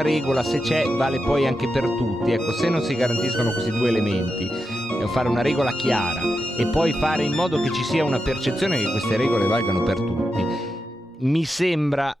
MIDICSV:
0, 0, Header, 1, 3, 480
1, 0, Start_track
1, 0, Key_signature, -5, "minor"
1, 0, Tempo, 384369
1, 1291, Time_signature, 7, 3, 24, 8
1, 7758, Tempo, 374298
1, 14966, End_track
2, 0, Start_track
2, 0, Title_t, "Violin"
2, 0, Program_c, 0, 40
2, 83, Note_on_c, 0, 89, 79
2, 292, Note_on_c, 0, 87, 91
2, 311, Note_off_c, 0, 89, 0
2, 434, Note_on_c, 0, 89, 90
2, 453, Note_off_c, 0, 87, 0
2, 777, Note_off_c, 0, 89, 0
2, 784, Note_on_c, 0, 87, 100
2, 1064, Note_on_c, 0, 85, 84
2, 1083, Note_off_c, 0, 87, 0
2, 1295, Note_on_c, 0, 87, 90
2, 1314, Note_off_c, 0, 85, 0
2, 1540, Note_on_c, 0, 85, 93
2, 1558, Note_off_c, 0, 87, 0
2, 1751, Note_off_c, 0, 85, 0
2, 1758, Note_on_c, 0, 84, 84
2, 1858, Note_off_c, 0, 84, 0
2, 1984, Note_on_c, 0, 82, 85
2, 2706, Note_off_c, 0, 82, 0
2, 2986, Note_on_c, 0, 87, 101
2, 3236, Note_on_c, 0, 85, 88
2, 3255, Note_off_c, 0, 87, 0
2, 3445, Note_on_c, 0, 87, 93
2, 3464, Note_off_c, 0, 85, 0
2, 3650, Note_off_c, 0, 87, 0
2, 3657, Note_on_c, 0, 89, 123
2, 4169, Note_on_c, 0, 90, 117
2, 4188, Note_off_c, 0, 89, 0
2, 4648, Note_off_c, 0, 90, 0
2, 4655, Note_on_c, 0, 87, 96
2, 5131, Note_on_c, 0, 90, 86
2, 5149, Note_off_c, 0, 87, 0
2, 5345, Note_on_c, 0, 89, 94
2, 5363, Note_off_c, 0, 90, 0
2, 5839, Note_off_c, 0, 89, 0
2, 5844, Note_on_c, 0, 87, 99
2, 6108, Note_on_c, 0, 85, 93
2, 6126, Note_off_c, 0, 87, 0
2, 6317, Note_off_c, 0, 85, 0
2, 6324, Note_on_c, 0, 84, 96
2, 6559, Note_off_c, 0, 84, 0
2, 6566, Note_on_c, 0, 81, 77
2, 6667, Note_off_c, 0, 81, 0
2, 6780, Note_on_c, 0, 89, 90
2, 6988, Note_off_c, 0, 89, 0
2, 7003, Note_on_c, 0, 87, 109
2, 7130, Note_on_c, 0, 89, 109
2, 7149, Note_off_c, 0, 87, 0
2, 7471, Note_on_c, 0, 87, 125
2, 7489, Note_off_c, 0, 89, 0
2, 7738, Note_off_c, 0, 87, 0
2, 7746, Note_on_c, 0, 87, 96
2, 7967, Note_on_c, 0, 89, 107
2, 7986, Note_off_c, 0, 87, 0
2, 8242, Note_on_c, 0, 90, 93
2, 8261, Note_off_c, 0, 89, 0
2, 8466, Note_on_c, 0, 89, 97
2, 8486, Note_off_c, 0, 90, 0
2, 8683, Note_on_c, 0, 87, 108
2, 8702, Note_off_c, 0, 89, 0
2, 8962, Note_on_c, 0, 89, 104
2, 8982, Note_off_c, 0, 87, 0
2, 9182, Note_off_c, 0, 89, 0
2, 9190, Note_on_c, 0, 93, 112
2, 9314, Note_off_c, 0, 93, 0
2, 9472, Note_on_c, 0, 93, 94
2, 9678, Note_on_c, 0, 84, 101
2, 9697, Note_off_c, 0, 93, 0
2, 9938, Note_off_c, 0, 84, 0
2, 9948, Note_on_c, 0, 82, 82
2, 10151, Note_on_c, 0, 89, 94
2, 10170, Note_off_c, 0, 82, 0
2, 10376, Note_on_c, 0, 87, 114
2, 10396, Note_off_c, 0, 89, 0
2, 10528, Note_on_c, 0, 89, 92
2, 10547, Note_off_c, 0, 87, 0
2, 10649, Note_off_c, 0, 89, 0
2, 10657, Note_on_c, 0, 90, 108
2, 10700, Note_off_c, 0, 90, 0
2, 10708, Note_on_c, 0, 90, 91
2, 10755, Note_off_c, 0, 90, 0
2, 10763, Note_on_c, 0, 90, 88
2, 10866, Note_off_c, 0, 90, 0
2, 10874, Note_on_c, 0, 89, 127
2, 11159, Note_on_c, 0, 87, 110
2, 11178, Note_off_c, 0, 89, 0
2, 11377, Note_on_c, 0, 85, 98
2, 11397, Note_off_c, 0, 87, 0
2, 11470, Note_on_c, 0, 87, 82
2, 11490, Note_off_c, 0, 85, 0
2, 11550, Note_on_c, 0, 85, 124
2, 11569, Note_off_c, 0, 87, 0
2, 12558, Note_off_c, 0, 85, 0
2, 13038, Note_on_c, 0, 82, 80
2, 13277, Note_off_c, 0, 82, 0
2, 14966, End_track
3, 0, Start_track
3, 0, Title_t, "Nylon-string guitar"
3, 0, Program_c, 1, 24
3, 49, Note_on_c, 1, 53, 60
3, 59, Note_on_c, 1, 58, 58
3, 67, Note_on_c, 1, 61, 53
3, 76, Note_on_c, 1, 65, 68
3, 193, Note_off_c, 1, 53, 0
3, 195, Note_off_c, 1, 58, 0
3, 202, Note_off_c, 1, 61, 0
3, 204, Note_off_c, 1, 65, 0
3, 286, Note_on_c, 1, 41, 71
3, 554, Note_on_c, 1, 53, 71
3, 561, Note_on_c, 1, 58, 63
3, 566, Note_on_c, 1, 61, 67
3, 575, Note_on_c, 1, 65, 81
3, 669, Note_off_c, 1, 41, 0
3, 696, Note_off_c, 1, 53, 0
3, 700, Note_off_c, 1, 58, 0
3, 701, Note_off_c, 1, 61, 0
3, 707, Note_off_c, 1, 65, 0
3, 792, Note_on_c, 1, 46, 70
3, 1055, Note_on_c, 1, 53, 73
3, 1063, Note_on_c, 1, 58, 65
3, 1067, Note_on_c, 1, 61, 61
3, 1081, Note_on_c, 1, 65, 80
3, 1173, Note_off_c, 1, 46, 0
3, 1197, Note_off_c, 1, 53, 0
3, 1202, Note_off_c, 1, 58, 0
3, 1202, Note_off_c, 1, 61, 0
3, 1210, Note_off_c, 1, 65, 0
3, 1302, Note_on_c, 1, 41, 76
3, 1549, Note_on_c, 1, 53, 80
3, 1557, Note_on_c, 1, 58, 67
3, 1565, Note_on_c, 1, 61, 60
3, 1571, Note_on_c, 1, 65, 91
3, 1654, Note_off_c, 1, 41, 0
3, 1680, Note_off_c, 1, 53, 0
3, 1684, Note_off_c, 1, 58, 0
3, 1685, Note_off_c, 1, 61, 0
3, 1691, Note_off_c, 1, 65, 0
3, 1764, Note_on_c, 1, 53, 57
3, 1779, Note_on_c, 1, 58, 61
3, 1783, Note_on_c, 1, 61, 65
3, 1791, Note_on_c, 1, 65, 67
3, 1897, Note_off_c, 1, 53, 0
3, 1904, Note_off_c, 1, 58, 0
3, 1907, Note_off_c, 1, 61, 0
3, 1909, Note_off_c, 1, 65, 0
3, 1986, Note_on_c, 1, 46, 74
3, 2251, Note_on_c, 1, 53, 74
3, 2257, Note_on_c, 1, 58, 58
3, 2266, Note_on_c, 1, 61, 68
3, 2271, Note_on_c, 1, 65, 78
3, 2365, Note_off_c, 1, 46, 0
3, 2391, Note_off_c, 1, 53, 0
3, 2394, Note_off_c, 1, 58, 0
3, 2399, Note_off_c, 1, 61, 0
3, 2400, Note_off_c, 1, 65, 0
3, 2487, Note_on_c, 1, 41, 74
3, 2751, Note_on_c, 1, 53, 92
3, 2759, Note_on_c, 1, 58, 75
3, 2763, Note_on_c, 1, 61, 79
3, 2771, Note_on_c, 1, 65, 103
3, 2865, Note_off_c, 1, 41, 0
3, 2890, Note_off_c, 1, 53, 0
3, 2892, Note_off_c, 1, 58, 0
3, 2896, Note_off_c, 1, 61, 0
3, 2900, Note_off_c, 1, 65, 0
3, 2988, Note_on_c, 1, 51, 87
3, 3214, Note_off_c, 1, 51, 0
3, 3219, Note_on_c, 1, 54, 70
3, 3231, Note_on_c, 1, 58, 67
3, 3240, Note_on_c, 1, 63, 80
3, 3245, Note_on_c, 1, 66, 86
3, 3358, Note_off_c, 1, 54, 0
3, 3364, Note_off_c, 1, 58, 0
3, 3368, Note_off_c, 1, 63, 0
3, 3369, Note_off_c, 1, 66, 0
3, 3442, Note_on_c, 1, 54, 65
3, 3446, Note_on_c, 1, 58, 68
3, 3450, Note_on_c, 1, 63, 59
3, 3459, Note_on_c, 1, 66, 69
3, 3579, Note_off_c, 1, 54, 0
3, 3579, Note_off_c, 1, 58, 0
3, 3582, Note_off_c, 1, 63, 0
3, 3587, Note_off_c, 1, 66, 0
3, 3670, Note_on_c, 1, 46, 76
3, 3943, Note_on_c, 1, 54, 80
3, 3952, Note_on_c, 1, 58, 64
3, 3960, Note_on_c, 1, 63, 61
3, 3967, Note_on_c, 1, 66, 73
3, 4048, Note_off_c, 1, 46, 0
3, 4078, Note_off_c, 1, 54, 0
3, 4081, Note_off_c, 1, 58, 0
3, 4086, Note_off_c, 1, 63, 0
3, 4090, Note_off_c, 1, 66, 0
3, 4180, Note_on_c, 1, 51, 73
3, 4434, Note_off_c, 1, 51, 0
3, 4439, Note_on_c, 1, 54, 80
3, 4444, Note_on_c, 1, 58, 70
3, 4452, Note_on_c, 1, 63, 63
3, 4462, Note_on_c, 1, 66, 79
3, 4574, Note_off_c, 1, 54, 0
3, 4576, Note_off_c, 1, 58, 0
3, 4580, Note_off_c, 1, 63, 0
3, 4585, Note_off_c, 1, 66, 0
3, 4670, Note_on_c, 1, 46, 78
3, 4909, Note_on_c, 1, 54, 75
3, 4922, Note_on_c, 1, 58, 69
3, 4928, Note_on_c, 1, 63, 69
3, 4935, Note_on_c, 1, 66, 73
3, 5019, Note_off_c, 1, 46, 0
3, 5042, Note_off_c, 1, 54, 0
3, 5048, Note_off_c, 1, 58, 0
3, 5051, Note_off_c, 1, 63, 0
3, 5054, Note_off_c, 1, 66, 0
3, 5124, Note_on_c, 1, 54, 60
3, 5129, Note_on_c, 1, 58, 59
3, 5133, Note_on_c, 1, 63, 52
3, 5144, Note_on_c, 1, 66, 66
3, 5258, Note_off_c, 1, 54, 0
3, 5259, Note_off_c, 1, 58, 0
3, 5262, Note_off_c, 1, 63, 0
3, 5267, Note_off_c, 1, 66, 0
3, 5355, Note_on_c, 1, 51, 72
3, 5610, Note_off_c, 1, 51, 0
3, 5615, Note_on_c, 1, 54, 68
3, 5621, Note_on_c, 1, 58, 55
3, 5625, Note_on_c, 1, 63, 53
3, 5639, Note_on_c, 1, 66, 74
3, 5750, Note_off_c, 1, 54, 0
3, 5754, Note_off_c, 1, 58, 0
3, 5755, Note_off_c, 1, 63, 0
3, 5762, Note_off_c, 1, 66, 0
3, 5859, Note_on_c, 1, 46, 63
3, 6117, Note_on_c, 1, 54, 71
3, 6122, Note_on_c, 1, 58, 65
3, 6129, Note_on_c, 1, 63, 71
3, 6135, Note_on_c, 1, 66, 83
3, 6225, Note_off_c, 1, 46, 0
3, 6248, Note_off_c, 1, 54, 0
3, 6250, Note_off_c, 1, 58, 0
3, 6254, Note_off_c, 1, 63, 0
3, 6257, Note_off_c, 1, 66, 0
3, 6340, Note_on_c, 1, 41, 72
3, 6577, Note_on_c, 1, 53, 74
3, 6584, Note_on_c, 1, 57, 61
3, 6597, Note_on_c, 1, 60, 66
3, 6602, Note_on_c, 1, 65, 78
3, 6687, Note_off_c, 1, 41, 0
3, 6710, Note_off_c, 1, 53, 0
3, 6711, Note_off_c, 1, 57, 0
3, 6720, Note_off_c, 1, 60, 0
3, 6721, Note_off_c, 1, 65, 0
3, 6805, Note_on_c, 1, 53, 66
3, 6815, Note_on_c, 1, 57, 57
3, 6825, Note_on_c, 1, 60, 62
3, 6828, Note_on_c, 1, 65, 66
3, 6931, Note_off_c, 1, 53, 0
3, 6937, Note_off_c, 1, 57, 0
3, 6939, Note_off_c, 1, 60, 0
3, 6942, Note_off_c, 1, 65, 0
3, 7023, Note_on_c, 1, 48, 72
3, 7290, Note_on_c, 1, 53, 66
3, 7299, Note_on_c, 1, 57, 71
3, 7306, Note_on_c, 1, 60, 58
3, 7318, Note_on_c, 1, 65, 75
3, 7392, Note_off_c, 1, 48, 0
3, 7420, Note_off_c, 1, 53, 0
3, 7424, Note_off_c, 1, 57, 0
3, 7428, Note_off_c, 1, 60, 0
3, 7433, Note_off_c, 1, 65, 0
3, 7510, Note_on_c, 1, 41, 67
3, 7767, Note_on_c, 1, 53, 70
3, 7773, Note_on_c, 1, 57, 70
3, 7782, Note_on_c, 1, 60, 57
3, 7788, Note_on_c, 1, 65, 80
3, 7883, Note_off_c, 1, 41, 0
3, 7907, Note_off_c, 1, 53, 0
3, 7910, Note_off_c, 1, 57, 0
3, 7915, Note_off_c, 1, 60, 0
3, 7915, Note_off_c, 1, 65, 0
3, 8001, Note_on_c, 1, 48, 67
3, 8239, Note_on_c, 1, 53, 72
3, 8249, Note_on_c, 1, 57, 66
3, 8257, Note_on_c, 1, 60, 66
3, 8262, Note_on_c, 1, 65, 91
3, 8359, Note_off_c, 1, 48, 0
3, 8379, Note_off_c, 1, 53, 0
3, 8384, Note_off_c, 1, 57, 0
3, 8388, Note_off_c, 1, 60, 0
3, 8391, Note_off_c, 1, 65, 0
3, 8470, Note_on_c, 1, 53, 60
3, 8478, Note_on_c, 1, 57, 50
3, 8488, Note_on_c, 1, 60, 59
3, 8494, Note_on_c, 1, 65, 73
3, 8605, Note_off_c, 1, 53, 0
3, 8609, Note_off_c, 1, 57, 0
3, 8614, Note_off_c, 1, 60, 0
3, 8615, Note_off_c, 1, 65, 0
3, 8691, Note_on_c, 1, 41, 84
3, 8956, Note_on_c, 1, 53, 70
3, 8965, Note_on_c, 1, 57, 71
3, 8971, Note_on_c, 1, 60, 68
3, 8983, Note_on_c, 1, 65, 71
3, 9074, Note_off_c, 1, 41, 0
3, 9099, Note_off_c, 1, 53, 0
3, 9103, Note_off_c, 1, 57, 0
3, 9106, Note_off_c, 1, 60, 0
3, 9112, Note_off_c, 1, 65, 0
3, 9182, Note_on_c, 1, 48, 71
3, 9451, Note_on_c, 1, 53, 72
3, 9465, Note_on_c, 1, 57, 63
3, 9471, Note_on_c, 1, 60, 64
3, 9479, Note_on_c, 1, 65, 82
3, 9568, Note_off_c, 1, 48, 0
3, 9596, Note_off_c, 1, 53, 0
3, 9603, Note_off_c, 1, 57, 0
3, 9607, Note_off_c, 1, 60, 0
3, 9609, Note_off_c, 1, 65, 0
3, 9684, Note_on_c, 1, 48, 76
3, 9912, Note_on_c, 1, 54, 73
3, 9922, Note_on_c, 1, 60, 68
3, 9927, Note_on_c, 1, 63, 66
3, 9938, Note_on_c, 1, 66, 80
3, 10045, Note_off_c, 1, 48, 0
3, 10063, Note_off_c, 1, 54, 0
3, 10064, Note_off_c, 1, 60, 0
3, 10069, Note_off_c, 1, 63, 0
3, 10075, Note_off_c, 1, 66, 0
3, 10133, Note_on_c, 1, 54, 73
3, 10142, Note_on_c, 1, 60, 58
3, 10149, Note_on_c, 1, 63, 64
3, 10160, Note_on_c, 1, 66, 68
3, 10282, Note_off_c, 1, 54, 0
3, 10287, Note_off_c, 1, 60, 0
3, 10289, Note_off_c, 1, 63, 0
3, 10295, Note_off_c, 1, 66, 0
3, 10373, Note_on_c, 1, 48, 76
3, 10634, Note_on_c, 1, 54, 71
3, 10641, Note_on_c, 1, 60, 66
3, 10646, Note_on_c, 1, 63, 68
3, 10660, Note_on_c, 1, 66, 80
3, 10757, Note_off_c, 1, 48, 0
3, 10782, Note_off_c, 1, 54, 0
3, 10785, Note_off_c, 1, 60, 0
3, 10787, Note_off_c, 1, 63, 0
3, 10795, Note_off_c, 1, 66, 0
3, 10876, Note_on_c, 1, 48, 83
3, 11136, Note_on_c, 1, 54, 68
3, 11145, Note_on_c, 1, 60, 74
3, 11152, Note_on_c, 1, 63, 71
3, 11162, Note_on_c, 1, 66, 81
3, 11257, Note_off_c, 1, 48, 0
3, 11281, Note_off_c, 1, 54, 0
3, 11286, Note_off_c, 1, 60, 0
3, 11289, Note_off_c, 1, 63, 0
3, 11294, Note_off_c, 1, 66, 0
3, 11374, Note_on_c, 1, 46, 77
3, 11614, Note_on_c, 1, 53, 83
3, 11629, Note_on_c, 1, 58, 67
3, 11637, Note_on_c, 1, 61, 65
3, 11641, Note_on_c, 1, 65, 79
3, 11731, Note_off_c, 1, 46, 0
3, 11754, Note_off_c, 1, 53, 0
3, 11762, Note_off_c, 1, 58, 0
3, 11764, Note_off_c, 1, 61, 0
3, 11767, Note_off_c, 1, 65, 0
3, 11837, Note_on_c, 1, 53, 52
3, 11844, Note_on_c, 1, 58, 62
3, 11851, Note_on_c, 1, 61, 55
3, 11858, Note_on_c, 1, 65, 76
3, 11974, Note_off_c, 1, 53, 0
3, 11978, Note_off_c, 1, 58, 0
3, 11980, Note_off_c, 1, 61, 0
3, 11984, Note_off_c, 1, 65, 0
3, 12069, Note_on_c, 1, 41, 79
3, 12331, Note_on_c, 1, 53, 82
3, 12337, Note_on_c, 1, 58, 85
3, 12347, Note_on_c, 1, 61, 79
3, 12360, Note_on_c, 1, 65, 88
3, 12444, Note_off_c, 1, 41, 0
3, 12469, Note_off_c, 1, 53, 0
3, 12472, Note_off_c, 1, 58, 0
3, 12477, Note_off_c, 1, 61, 0
3, 12483, Note_off_c, 1, 65, 0
3, 12570, Note_on_c, 1, 46, 89
3, 12833, Note_on_c, 1, 53, 77
3, 12845, Note_on_c, 1, 58, 77
3, 12851, Note_on_c, 1, 61, 80
3, 12858, Note_on_c, 1, 65, 92
3, 12942, Note_off_c, 1, 46, 0
3, 12967, Note_off_c, 1, 53, 0
3, 12973, Note_off_c, 1, 58, 0
3, 12976, Note_off_c, 1, 61, 0
3, 12979, Note_off_c, 1, 65, 0
3, 13062, Note_on_c, 1, 53, 91
3, 13070, Note_on_c, 1, 58, 79
3, 13073, Note_on_c, 1, 61, 66
3, 13074, Note_on_c, 1, 65, 104
3, 13291, Note_off_c, 1, 53, 0
3, 13291, Note_off_c, 1, 65, 0
3, 13293, Note_off_c, 1, 61, 0
3, 13294, Note_off_c, 1, 58, 0
3, 14966, End_track
0, 0, End_of_file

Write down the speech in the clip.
regola, se c'è, vale poi anche per tutti. Ecco, se non si garantiscono questi due elementi, eh, fare una regola chiara e poi fare in modo che ci sia una percezione che queste regole valgano per tutti, mi sembra